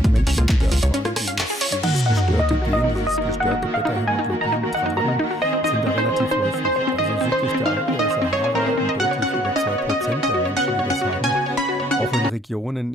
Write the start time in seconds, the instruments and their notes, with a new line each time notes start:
0.04 synth arpeggio sound F4, kick, closed hi-hat
0.16 analog synth bass C#2, synth arpeggio sound C#5, closed hi-hat
0.27 analog synth bass C#2, synth arpeggio sound C#4, open hi-hat
0.38 analog synth bass C#2, synth arpeggio sound F4, cross-stick, closed hi-hat
0.49 synth arpeggio sound C#5, kick, clap, closed hi-hat
0.60 analog synth bass C#2, synth arpeggio sound C#4, open hi-hat
0.71 analog synth bass C#2, synth arpeggio sound F4, open hi-hat
0.83 analog synth bass C#2, synth arpeggio sound C#5, closed hi-hat
0.94 synth arpeggio sound C#4, closed hi-hat
1.05 synth arpeggio sound F4, cross-stick, closed hi-hat
1.16 synth arpeggio sound G#5, cross-stick, open hi-hat
1.28 synth arpeggio sound F5, closed hi-hat
1.39 synth arpeggio sound C#6, clap, closed hi-hat
1.50 synth arpeggio sound G#4, closed hi-hat
1.61 synth arpeggio sound C#5, open hi-hat
1.72 synth arpeggio sound C#5, closed hi-hat
1.83 string section D#3 A#3 F#4 A#4, synth arpeggio sound D#4, supersaw synth F#5, crash, sub drop
1.95 synth arpeggio sound F#4
2.06 string section D#3 A#3 F#4 A#4, synth arpeggio sound D#5, supersaw synth F#5
2.17 synth arpeggio sound D#4
2.28 string section D#3 A#3 F#4 A#4, synth arpeggio sound F#4
2.39 synth arpeggio sound D#5, supersaw synth D#5
2.51 string section D#3 A#3 F#4 A#4, synth arpeggio sound D#4
2.62 string section D#3 A#3 F#4 A#4, synth arpeggio sound F#4
2.73 synth arpeggio sound D#5, supersaw synth D#5
2.84 string section D#3 A#3 F#4 A#4, synth arpeggio sound D#4
2.95 string section D#3 A#3 F#4 A#4, synth arpeggio sound F#4
3.06 synth arpeggio sound D#5, supersaw synth D#5
3.18 string section D#3 A#3 F#4 A#4, synth arpeggio sound D#4
3.29 synth arpeggio sound F#4
3.40 string section D#3 A#3 F#4 A#4, synth arpeggio sound D#5, supersaw synth F#5
3.51 synth arpeggio sound D#4
3.63 string section D#3 A#3 F#4 A#4, synth arpeggio sound F#4
3.74 synth arpeggio sound D#5, supersaw synth F5
3.85 string section D#3 A#3 F#4 A#4, synth arpeggio sound D#4
3.96 synth arpeggio sound F#4
4.07 string section D#3 A#3 F#4 A#4, synth arpeggio sound D#5, supersaw synth G#5
4.19 synth arpeggio sound D#4
4.30 string section D#3 A#3 F#4 A#4, synth arpeggio sound F#4
4.41 string section D#3 A#3 F#4 A#4, synth arpeggio sound D#5, supersaw synth A#5
4.52 synth arpeggio sound D#4
4.63 string section D#3 A#3 F#4 A#4, synth arpeggio sound F#4
4.74 string section D#3 A#3 F#4 A#4, synth arpeggio sound D#5, supersaw synth F#5
4.86 synth arpeggio sound D#4
4.97 string section D#3 A#3 F#4 A#4, synth arpeggio sound F#4, supersaw synth A#5
5.08 synth arpeggio sound D#5
5.19 string section D#3 A#3 F#4 A#4, synth arpeggio sound D#4
5.31 synth arpeggio sound F#4
5.42 string section D#3 C4 G#4 C5, synth arpeggio sound C5, supersaw synth D#5
5.53 synth arpeggio sound C4
5.64 string section D#3 C4 G#4 C5, synth arpeggio sound D#4, supersaw synth D#5
5.75 synth arpeggio sound C5
5.86 string section D#3 C4 G#4 C5, synth arpeggio sound C4
5.98 synth arpeggio sound D#4, supersaw synth C5
6.09 string section D#3 C4 G#4 C5, synth arpeggio sound C5
6.20 string section D#3 C4 G#4 C5, synth arpeggio sound C4
6.31 synth arpeggio sound D#4, supersaw synth C5
6.42 string section D#3 C4 G#4 C5, synth arpeggio sound C5
6.54 string section D#3 C4 G#4 C5, synth arpeggio sound C4
6.65 synth arpeggio sound D#4, supersaw synth C5
6.76 string section D#3 C4 G#4 C5, synth arpeggio sound C5
6.87 synth arpeggio sound C4
6.98 string section D#3 C4 G#4 C5, synth arpeggio sound D#4, supersaw synth D#5
7.10 synth arpeggio sound C5
7.21 string section D#3 C4 G#4 C5, synth arpeggio sound C4
7.32 synth arpeggio sound D#4, supersaw synth C5
7.43 string section D#3 C4 G#4 C5, synth arpeggio sound C5
7.54 synth arpeggio sound C4
7.66 string section D#3 C4 G#4 C5, synth arpeggio sound D#4, supersaw synth F5
7.77 synth arpeggio sound C5
7.88 string section D#3 C4 G#4 C5, synth arpeggio sound C4
7.99 string section D#3 C4 G#4 C5, synth arpeggio sound D#4, supersaw synth D#5
8.10 synth arpeggio sound C5
8.21 string section D#3 C4 G#4 C5, synth arpeggio sound C4
8.33 string section D#3 C4 G#4 C5, supersaw synth C#5, synth arpeggio sound D#5
8.44 synth arpeggio sound G#5
8.55 string section D#3 C4 G#4 C5, synth arpeggio sound C4, supersaw synth A#4
8.66 synth arpeggio sound C4
8.77 string section D#3 C4 G#4 C5, synth arpeggio sound C4
8.89 synth arpeggio sound D#5
9.00 string section C#3 B3 F#4 C#5, synth arpeggio sound F#4, supersaw synth F#5
9.11 synth arpeggio sound C#5
9.22 string section C#3 B3 F#4 C#5, synth arpeggio sound C#4, supersaw synth F#5
9.33 synth arpeggio sound F#4
9.45 string section C#3 B3 F#4 C#5, synth arpeggio sound C#5
9.56 synth arpeggio sound C#4, supersaw synth D#5
9.67 string section C#3 B3 F#4 C#5, synth arpeggio sound F#4
9.78 string section C#3 B3 F#4 C#5, synth arpeggio sound C#5
9.89 synth arpeggio sound C#4, supersaw synth D#5
10.01 string section C#3 B3 F#4 C#5, synth arpeggio sound F#4
10.12 string section C#3 B3 F#4 C#5, synth arpeggio sound C#5
10.23 synth arpeggio sound C#4, supersaw synth D#5
10.34 string section C#3 B3 F#4 C#5, synth arpeggio sound F#4
10.45 synth arpeggio sound C#5
10.57 string section C#3 B3 F#4 C#5, synth arpeggio sound C#4, supersaw synth F#5
10.68 synth arpeggio sound F#4
10.79 string section C#3 B3 F#4 C#5, synth arpeggio sound C#5
10.90 synth arpeggio sound C#4, supersaw synth F#5
11.01 string section C#3 B3 F#4 C#5, synth arpeggio sound F#4
11.13 synth arpeggio sound C#5
11.24 string section C#3 B3 F#4 C#5, synth arpeggio sound C#4, supersaw synth G#5
11.35 synth arpeggio sound F#4
11.46 string section C#3 B3 F#4 C#5, synth arpeggio sound C#5
11.57 string section C#3 B3 F#4 C#5, synth arpeggio sound C#4, supersaw synth B5
11.69 synth arpeggio sound F#4
11.80 string section C#3 B3 F#4 C#5, synth arpeggio sound C#5
11.91 string section C#3 B3 F#4 C#5, synth arpeggio sound C#4, supersaw synth F#5
12.02 synth arpeggio sound F#4
12.13 string section C#3 B3 F#4 C#5, synth arpeggio sound C#5, supersaw synth A#5
12.24 synth arpeggio sound C#4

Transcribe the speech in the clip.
Menschen, die da quasi dieses, dieses gestörte Gen, dieses gestörte Beta-Hämoglobin tragen, sind da relativ häufig. Also südlich der äh, Sahara deutlich über zwei Prozent der Menschen, die das haben. Auch in Regionen